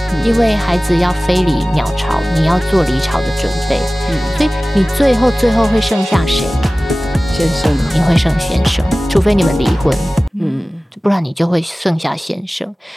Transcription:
Already playing: G#1 F#4 G#4 C#5 F#5 A#5
0.09 D#4, closed hi-hat, maracas
0.23 closed hi-hat, maracas
0.34 maracas
0.48 maracas
0.59 closed hi-hat, maracas
0.73 closed hi-hat, maracas
0.84 maracas
0.99 maracas
1.10 closed hi-hat, maracas
1.23 closed hi-hat, maracas
1.36 maracas
1.49 closed hi-hat, maracas
1.60 closed hi-hat, maracas
1.74 closed hi-hat, maracas
1.86 maracas
2.00 maracas
2.10 D#4, closed hi-hat, maracas
2.24 closed hi-hat, maracas
2.36 maracas
2.50 maracas
2.61 F#4, closed hi-hat, maracas
2.75 closed hi-hat, maracas
2.86 maracas
2.99 maracas
3.11 G#4, closed hi-hat, maracas
3.25 closed hi-hat, maracas
3.37 maracas
3.50 closed hi-hat, maracas
3.62 closed hi-hat, maracas
3.69 B5
3.75 closed hi-hat, maracas
3.87 maracas
4.00 maracas
4.12 F#4, closed hi-hat, maracas
4.26 closed hi-hat, maracas
4.38 D#4, maracas
4.51 closed hi-hat, maracas
4.63 D#4, closed hi-hat, maracas
4.76 closed hi-hat, maracas
4.88 F#4, maracas
5.02 G#4, closed hi-hat, maracas
5.13 closed hi-hat, reverse cymbal, maracas
5.27 closed hi-hat, maracas
5.39 maracas
5.51 closed hi-hat, maracas
5.64 closed hi-hat, maracas
5.77 closed hi-hat, maracas
5.89 maracas
6.02 closed hi-hat, maracas
6.14 F#1 A#3 C#4 E4 G#4, kick, closed hi-hat, crash, muted conga, high conga, maracas
6.27 closed hi-hat, maracas
6.39 open hi-hat, muted conga, maracas
6.53 C#2, closed hi-hat, high conga, maracas
6.64 F#4, kick, clap, closed hi-hat, maracas
6.78 A#5, closed hi-hat, muted conga, low conga
6.90 F#1 A#3 C#4 E4 G#4, open hi-hat, high conga, maracas
7.03 closed hi-hat, muted conga, maracas
7.15 A#3 C#4 E4 G#4 A#4, kick, closed hi-hat, low conga, maracas
7.28 F#1, closed hi-hat, high conga, low conga, maracas
7.40 open hi-hat, muted conga, maracas
7.54 closed hi-hat, maracas
7.65 G#4, kick, clap, closed hi-hat, muted conga, maracas
7.79 F#1, closed hi-hat, high conga, maracas
7.90 F#4, open hi-hat, maracas
8.04 muted conga, maracas
8.16 F#1, kick, closed hi-hat, high conga, maracas
8.29 closed hi-hat, muted conga, maracas
8.41 open hi-hat, maracas
8.54 C#2, closed hi-hat, high conga, maracas
8.66 kick, clap, closed hi-hat, muted conga, maracas
8.79 closed hi-hat, low conga
8.91 F#1 A#3 C#4 E4 G#4, open hi-hat, muted conga, high conga, maracas
9.05 closed hi-hat, maracas
9.16 kick, closed hi-hat, low conga, maracas
9.30 F#1, closed hi-hat, muted conga, high conga, low conga, maracas
9.42 A#3 C#4 E4 A#4, open hi-hat, maracas
9.55 closed hi-hat, muted conga, maracas
9.67 kick, clap, closed hi-hat, maracas
9.80 F#1, closed hi-hat, high conga, maracas
9.92 finger snap, open hi-hat, muted conga, maracas
10.06 maracas
10.17 F#1, kick, closed hi-hat, muted conga, high conga, maracas

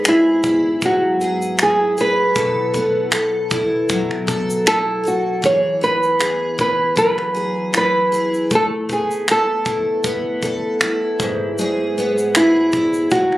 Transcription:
Already playing: G#2 B3 E4
0.05 E4 G#4, finger snap, shaker
0.43 E4, kick, shaker
0.82 F#3 F#4, kick, shaker
1.21 G#4, shaker
1.42 shaker
1.59 E4, finger snap, shaker
1.63 G#4
1.98 G#4 B4, shaker
2.35 B2 A4, kick, shaker
2.74 B3, kick, shaker
3.12 A4, finger snap, shaker
3.51 E4, kick, shaker
3.89 F#3, kick, shaker
4.11 finger snap
4.27 A4, kick, shaker
4.50 shaker
4.66 E4 A4, finger snap, shaker
5.03 A4, shaker
5.08 F#4
5.42 E3 G#4 C#5, kick, shaker
5.81 B3 B4, shaker
6.03 shaker
6.19 G#4, finger snap, shaker
6.58 E4 B4, kick, shaker
6.96 F#3 B4, kick, shaker
7.18 finger snap
7.34 G#4, shaker
7.73 E4, finger snap, shaker
7.77 B4
8.12 G#4, shaker
8.34 shaker
8.51 A3, kick, shaker
8.55 A4
8.89 B3 G#4, kick, shaker
9.11 shaker
9.28 A4, finger snap, shaker
9.65 E4, kick, shaker
10.04 B3, kick, shaker
10.42 A4, kick, shaker
10.81 E4, finger snap, shaker
11.20 G#2, kick, shaker
11.58 G#2 G#4, shaker
11.98 B3, shaker
12.18 shaker
12.35 E4 G#4, finger snap, shaker
12.72 E4, kick, shaker
12.93 shaker
13.11 F#3 F#4, kick, shaker
13.32 finger snap

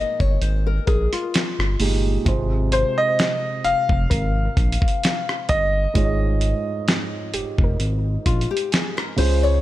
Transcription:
Already playing: A#2 G#3 D#4 A#4 D#5
0.20 G1 C#5, kick
0.42 G#1 C5, closed hi-hat
0.67 A#4
0.87 A#1 G#4 A#4, kick, closed hi-hat
1.13 F4, closed hi-hat
1.34 snare, closed hi-hat
1.59 G1, cross-stick
1.79 G1 A#2 G#3 D#4 G4, open hi-hat
2.25 G#1 C3 G#3 F4 C5, kick, closed hi-hat
2.72 C5, closed hi-hat
2.98 D#5
3.19 snare, closed hi-hat
3.64 F1 F5, closed hi-hat
3.89 F1, kick
4.10 G#1 A#4, kick, closed hi-hat
4.57 A#1, kick, closed hi-hat
4.72 closed hi-hat
4.82 kick
4.88 closed hi-hat
5.03 snare, closed hi-hat
5.29 cross-stick
5.49 G1 D#5, kick, closed hi-hat
5.94 G#1 G#2 G#3 F4 C#5, kick, closed hi-hat
6.04 D#5
6.41 closed hi-hat
6.88 snare, closed hi-hat
7.34 F1 G4, closed hi-hat
7.58 F1, kick
7.64 A#4
7.80 G#1, closed hi-hat
8.26 A#1 F4, kick, closed hi-hat
8.41 closed hi-hat
8.51 G4
8.57 closed hi-hat
8.72 G#4, snare, closed hi-hat
8.97 A#4, cross-stick
9.16 C#2 C#3 G#3 F4 C5, open hi-hat
9.43 C#5

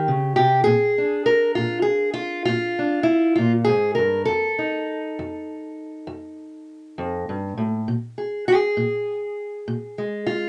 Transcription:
Already playing: G4
0.08 C#3
0.36 C3 G4
0.64 A#2 G#4
0.98 D4
1.26 A#4
1.55 A#2 F4
1.82 G#4
2.14 F4
2.45 A#2 F4
2.79 D4
3.03 E4
3.36 A#2 F4
3.65 G#4
3.69 G#2
3.95 G2 A#4
4.25 F2 A4
4.58 D#4
5.19 F2
6.07 F2
6.98 F2
7.29 G2
7.58 A2
7.88 A#2
8.18 G#4
8.48 G#4
8.77 A#2
9.68 A#2
9.98 G#3
10.26 F4

